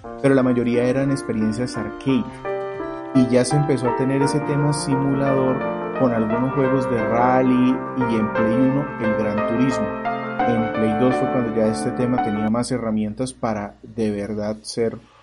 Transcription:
<<
  \new Staff \with { instrumentName = "Upright piano" } { \time 3/4 \key bes \major \tempo 4 = 87 << { r2. | r8 d''4 e''8 g''8 <a' bes''>8 | bes'4 bes'8 d''8 d''8 ees''8 | e''8 c''8 c''4. bes'8 |
c''4 c''8 ees''8 ees''8 f''8 | fis''8 d''8 d''4. fis''8 | } \\ { r2. | r2. | d'4. r4. | bes'4 e'4. r8 |
a'4. r4. | c''4 fis'4. r8 | } >> }
  \new Staff \with { instrumentName = "Upright piano" } { \clef bass \time 3/4 \key bes \major bes,8 f'8 d'8 f'8 d'8 f'8 | c8 g'8 e'8 g'8 e'8 g'8 | bes,16 f16 bes16 f16 bes,16 a16 f16 a16 f16 a16 bes,16 a16 | c16 g16 c16 g16 c16 g16 c16 g16 c16 g16 c16 g16 |
c16 a16 c16 a16 c16 a16 c16 a16 c16 a16 c16 a16 | d16 a16 d16 a16 d16 a16 d16 a16 d16 a16 d16 a16 | }
>>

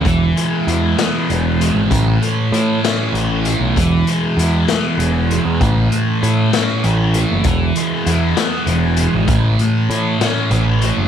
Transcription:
<<
  \new Staff \with { instrumentName = "Distorted electric guitar" } { \clef bass \time 6/8 \key a \major \tempo 4. = 65 e8 gis8 e'8 b8 e8 gis8 | a,8 a8 e'8 cis'8 e8 a8 | e8 gis8 e'8 b8 e8 gis8 | a,8 a8 e'8 cis'8 e8 a8 |
e8 gis8 e'8 b8 e8 gis8 | a,8 a8 e'8 cis'8 e8 a8 | }
  \new Staff \with { instrumentName = "Picked electric bass" } { \clef bass \time 6/8 \key a \major e,,8 r8 e,8 r8 e,,8. gis,,16 | a,,8 r8 a,8 r8 a,,8. b,,16 | e,,8 r8 e,8 r8 e,,8. e,16 | a,,8 r8 a,8 r8 a,,8. fis,,16 |
e,,8 r8 e,8 r8 e,,8. gis,,16 | a,,8 r8 a,8 r8 a,,8. fis,,16 | }
  \new DrumStaff \with { instrumentName = "Drums" } \drummode { \time 6/8 <hh bd>8 hh8 hh8 <hh sn>8 hh8 hh8 | <hh bd>8 hh8 hh8 <hh sn>8 hh8 hh8 | <hh bd>8 hh8 hh8 <hh sn>8 hh8 hh8 | <hh bd>8 hh8 hh8 <hh sn>8 hh8 hh8 |
<hh bd>8 hh8 hh8 <hh sn>8 hh8 hh8 | <hh bd>8 hh8 hh8 <hh sn>8 hh8 hh8 | }
>>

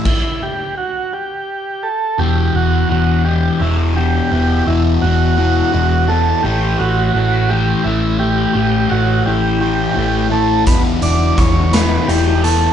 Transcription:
<<
  \new Staff \with { instrumentName = "Transistor combo organ" } { \time 6/8 \key e \minor \tempo 4. = 57 e'8 g'8 fis'8 g'4 a'8 | g'8 fis'8 fis'8 g'8 e'8 g'8~ | g'8 e'8 fis'8 fis'4 a'8 | g'8 fis'8 fis'8 g'8 e'8 g'8~ |
g'8 fis'8 g'8 g'4 a'8 | b'8 d''8 cis''8 b'8 g'8 a'8 | }
  \new Staff \with { instrumentName = "Distorted electric guitar" } { \clef bass \time 6/8 \key e \minor r2. | <e, b, e>8 <b, e>8 <e, b, e>8 <b, e>8 <e, b, e>8 <b, e>8 | <e, b, e>8 <b, e>8 <e, b, e>8 <b, e>8 <e, b, e>8 <b, e>8 | <a, e a>8 <e a>8 <a, e a>8 <e a>8 <a, e a>8 <e a>8 |
<a, e a>8 <e a>8 <a, e a>8 <e a>8 <a, e a>8 <e a>8 | <e, b, e>8 <b, e>8 <e, b, e>8 <b, e>8 <e, b, e>8 <b, e>8 | }
  \new Staff \with { instrumentName = "Picked electric bass" } { \clef bass \time 6/8 \key e \minor r2. | e,,8 e,,8 e,,4 e,,4 | e,,8 e,,8 e,,4 e,,4 | a,,8 a,,8 a,,4 a,,4 |
a,,8 a,,8 a,,4 a,,4 | e,,8 e,,8 e,,4 e,,4 | }
  \new DrumStaff \with { instrumentName = "Drums" } \drummode { \time 6/8 <cymc bd>4. r4. | r4. r4. | r4. r4. | r4. r4. |
r4. r4. | <hh bd>8 hh8 <hh bd>8 <hh sn>8 hh8 hh8 | }
>>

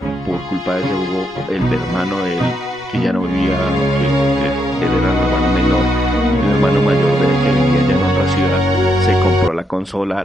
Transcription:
<<
  \new Staff \with { instrumentName = "Violin section" } { \time 6/8 \key des \mixolydian \tempo 4. = 76 << { f'2. | ges'2~ ges'8 r8 | f''2. | ges''2. |
f''2. | ges''2. | } \\ { r2. | r2. | des''2. | ges''2. |
des''2.~ | des''2. | } >> }
  \new Staff \with { instrumentName = "Violin section" } { \time 6/8 \key des \mixolydian aes'2. | ces''2~ ces''8 r8 | f'4. bes'8 aes'8 bes'8 | ges'2. |
f'4. aes'4. | ges'8 aes'8 bes'2 | }
  \new Staff \with { instrumentName = "Viola section" } { \time 6/8 \key des \mixolydian << { r2. | r2. | des''2. | ees''2. |
des''2.~ | des''2. | } \\ { des'8 des'8 r8 des'8 r8 aes8 | ees'8 ees'8 r8 ees'8 r8 ces'8 | aes'2. | ces''2. |
aes'2. | bes'2. | } >> }
  \new Staff \with { instrumentName = "French horn section" } { \time 6/8 \key des \mixolydian r2. | r2 r8 bes8 | aes4. des'4. | ees'4. ees'4 bes8 |
aes4. ces'4. | des'4. ges'4. | }
  \new Staff \with { instrumentName = "Cello section" } { \clef bass \time 6/8 \key des \mixolydian des8 des8 r8 des8 r8 des8 | ces8 ces8 r8 ces8 r8 ces8 | des2. | ces2. |
des2. | ges,2. | }
  \new Staff \with { instrumentName = "Double bass section" } { \clef bass \time 6/8 \key des \mixolydian des,8 r2 r8 | ces,8 r2 r8 | des,2. | ces,2. |
des,2. | ges,,2. | }
>>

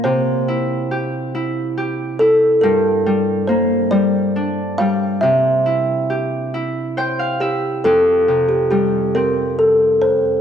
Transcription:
<<
  \new Staff \with { instrumentName = "Kalimba" } { \time 6/8 \key f \major \tempo 4. = 46 c''2~ c''8 a'8 | bes'4 c''8 d''4 f''8 | e''2~ e''8 g'8 | a'8. g'16 g'8 bes'8 a'8 c''8 | }
  \new Staff \with { instrumentName = "Harp" } { \time 6/8 \key f \major << { r2. | r2. | r2 g''16 f''16 e''8 | r2. | } \\ { c8 e'8 g'8 e'8 g'8 e'8 | g,8 g8 bes8 g8 d'8 g8 | c8 e'8 g'8 e'8 c''8 e'8 | f,8 c8 g8 c'4. | } >> }
>>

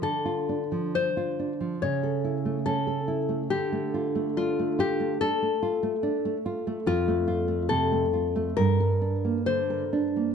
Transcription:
<<
  \new Staff \with { instrumentName = "Nylon-string guitar" } { \time 4/4 \key d \minor \tempo 4 = 70 a'4 c''4 cis''4 a'4 | g'4 f'8 g'8 a'2 | f'4 a'4 bes'4 c''4 | }
  \new Staff \with { instrumentName = "Nylon-string guitar" } { \time 4/4 \key d \minor d16 f'16 d'16 f16 d'16 f'16 d'16 f16 cis16 a'16 e'16 a16 cis'16 a'16 e'16 a16 | d16 a16 f'16 a16 d'16 a16 f'16 a16 d'16 a16 f'16 a16 d'16 a16 f'16 a16 | f,16 a16 f'16 a16 c16 a16 f'16 a16 g,16 bes'16 d'16 bes16 d16 bes'16 d'16 bes16 | }
>>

